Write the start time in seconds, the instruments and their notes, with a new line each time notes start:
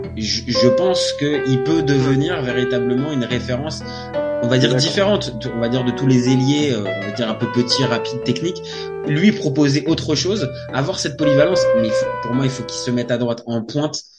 Already playing: steel-string acoustic guitar E4
0.04 upright bass E1, steel-string acoustic guitar E3
0.55 steel-string acoustic guitar C5
0.85 steel-string acoustic guitar E3
1.33 steel-string acoustic guitar G4
1.67 upright bass B1, steel-string acoustic guitar E3
2.49 steel-string acoustic guitar E3 G4
2.98 steel-string acoustic guitar E4
3.30 upright bass E1, steel-string acoustic guitar E3
3.80 steel-string acoustic guitar B3
4.13 steel-string acoustic guitar E3 D4
4.94 upright bass B1, steel-string acoustic guitar E3
5.45 steel-string acoustic guitar B3
5.76 steel-string acoustic guitar F#3
6.26 steel-string acoustic guitar G#3
6.59 upright bass A1, steel-string acoustic guitar A3
6.85 steel-string acoustic guitar E5
7.01 steel-string acoustic guitar C#5
7.14 steel-string acoustic guitar E5
7.29 steel-string acoustic guitar C#5
7.41 steel-string acoustic guitar A3 B4
7.54 steel-string acoustic guitar A4
7.70 steel-string acoustic guitar B4
7.82 steel-string acoustic guitar A4
8.22 upright bass E2, steel-string acoustic guitar A3
8.72 steel-string acoustic guitar G4
9.04 steel-string acoustic guitar A3
9.86 upright bass E1, steel-string acoustic guitar E3
10.37 steel-string acoustic guitar D5
10.69 steel-string acoustic guitar E3
11.19 steel-string acoustic guitar D5
11.23 steel-string acoustic guitar C5
11.37 steel-string acoustic guitar D5
11.51 upright bass B1, steel-string acoustic guitar E3 C5
11.64 steel-string acoustic guitar C5
11.77 steel-string acoustic guitar D5
11.89 steel-string acoustic guitar C5
12.02 steel-string acoustic guitar B4
12.32 steel-string acoustic guitar E3 E4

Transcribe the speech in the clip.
je, je pense qu'il peut devenir véritablement une référence, on va dire différente, on va dire de tous les ailiers, euh, on va dire un peu petit, rapide, technique. Lui proposer autre chose, avoir cette polyvalence, mais il faut- pour moi, il faut qu'il se mette à droite en pointe.